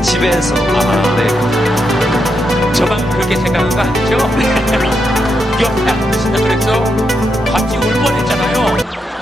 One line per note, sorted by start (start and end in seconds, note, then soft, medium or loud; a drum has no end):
0.07 3.92 A1 medium
0.07 3.91 B2 medium
0.07 3.91 D3 medium
0.07 3.92 F#3 medium
0.07 3.91 F#3 medium
0.07 3.92 D4 medium
0.07 1.99 D4 medium
0.07 0.15 F#4 medium
0.07 3.91 F#4 medium
0.07 0.57 B4 loud
0.07 3.92 B4 medium
0.07 shaker soft
0.20 0.27 B3 medium
0.20 shaker soft
0.32 0.39 F#4 medium
0.32 shaker medium
0.44 0.51 B3 medium
0.44 shaker soft
0.56 0.63 B3 medium
0.56 1.06 D5 loud
0.56 shaker soft
0.69 0.75 F#4 medium
0.69 shaker soft
0.80 0.88 B3 medium
0.80 shaker medium
0.93 1.00 E4 medium
0.93 shaker soft
1.04 1.12 B3 medium
1.04 1.52 B4 loud
1.04 shaker soft
1.17 1.24 B3 medium
1.17 shaker soft
1.28 1.36 F#4 medium
1.28 shaker medium
1.41 1.48 B3 medium
1.41 shaker soft
1.52 1.60 B3 medium
1.52 1.91 A4 loud
1.52 shaker soft
1.65 1.72 B4 medium
1.65 shaker soft
1.77 1.84 B3 medium
1.77 shaker medium
1.89 1.96 B3 medium
1.89 2.02 G4 medium
1.89 shaker soft
2.01 7.78 E4 medium
2.01 2.51 A4 loud
2.01 2.09 B4 medium
2.01 shaker soft
2.14 2.21 B3 medium
2.14 shaker soft
2.25 2.33 B4 medium
2.25 shaker medium
2.38 2.45 B3 medium
2.38 shaker soft
2.49 2.57 B3 medium
2.49 3.46 B4 medium
2.49 shaker soft
2.62 2.69 B4 medium
2.62 shaker soft
2.74 2.81 B3 medium
2.74 shaker medium
2.86 2.93 A4 medium
2.86 shaker soft
2.98 3.05 B3 medium
2.98 shaker soft
3.11 3.17 B3 medium
3.11 shaker soft
3.22 3.30 F#4 medium
3.22 shaker medium
3.35 3.42 B3 medium
3.35 shaker soft
3.46 3.54 B3 medium
3.46 shaker soft
3.59 3.66 F#4 medium
3.59 shaker soft
3.71 3.78 B3 medium
3.71 shaker medium
3.83 3.90 B3 medium
3.83 shaker soft
3.95 7.80 A1 medium
3.95 7.78 C3 medium
3.95 7.78 E3 medium
3.95 7.78 G3 medium
3.95 5.86 A3 medium
3.95 7.79 A3 medium
3.95 7.79 C4 medium
3.95 7.79 G4 medium
3.95 4.02 G4 medium
3.95 4.45 A4 loud
3.95 shaker soft
4.07 4.14 A3 medium
4.07 shaker soft
4.19 4.26 G4 medium
4.19 shaker medium
4.32 4.38 A3 medium
4.32 shaker soft
4.43 4.51 A3 medium
4.43 4.93 C5 loud
4.43 shaker soft
4.56 4.63 G4 medium
4.56 shaker soft
4.67 4.75 A3 medium
4.67 shaker medium
4.80 4.87 F#4 medium
4.80 shaker soft
4.92 4.99 A3 medium
4.92 5.41 B4 loud
4.92 shaker soft
5.04 5.11 A3 medium
5.04 shaker soft
5.16 5.23 A4 medium
5.16 shaker medium
5.29 5.35 A3 medium
5.29 shaker soft
5.40 5.47 A3 medium
5.40 5.78 A4 loud
5.40 shaker soft
5.53 5.59 C5 loud
5.53 shaker soft
5.64 5.72 A3 medium
5.64 shaker medium
5.77 5.84 A3 medium
5.77 5.90 F#4 medium
5.77 shaker soft
5.88 6.38 G4 loud
5.88 5.96 A4 loud
5.88 shaker soft
6.01 6.08 A3 medium
6.01 shaker soft
6.13 6.20 A4 medium
6.13 shaker medium
6.25 6.32 A3 medium
6.25 shaker soft
6.37 6.44 A3 medium
6.37 7.34 A4 medium
6.37 shaker soft
6.50 6.56 A4 medium
6.50 shaker soft
6.61 6.68 A3 medium
6.61 shaker medium
6.74 6.80 G4 medium
6.74 shaker soft
6.85 6.93 A3 medium
6.85 shaker soft
6.98 7.04 A3 medium
6.98 shaker soft
7.09 7.17 B4 loud
7.09 shaker medium
7.22 7.29 A3 medium
7.22 shaker soft
7.34 7.41 A3 medium
7.34 shaker soft
7.46 7.53 D5 medium
7.46 shaker soft
7.58 7.65 A3 medium
7.58 shaker medium
7.70 7.77 A3 medium
7.70 shaker soft
7.82 8.82 A1 medium
7.82 8.82 B2 medium
7.82 8.82 D3 medium
7.82 8.82 F#3 medium
7.82 8.82 D4 medium
7.82 8.82 F#4 medium
7.82 8.27 B4 loud
7.82 7.89 B4 medium
7.82 8.82 B4 medium
7.82 shaker soft
7.94 8.01 B3 medium
7.94 shaker soft
8.06 8.13 B4 medium
8.06 shaker medium
8.19 8.25 B3 medium
8.19 shaker soft
8.30 8.38 B3 medium
8.30 8.80 D5 loud
8.30 shaker soft
8.43 8.50 B4 medium
8.43 shaker soft
8.54 8.62 B3 medium
8.54 shaker medium
8.67 8.74 A4 medium
8.67 shaker soft
8.78 8.82 B3 medium
8.78 8.82 B4 loud
8.78 shaker soft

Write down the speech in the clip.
집에서, 아. 네. 저만 그렇게 생각한 거 아니죠? 옆에 안 계신다 그래서 같이 울 뻔했잖아요.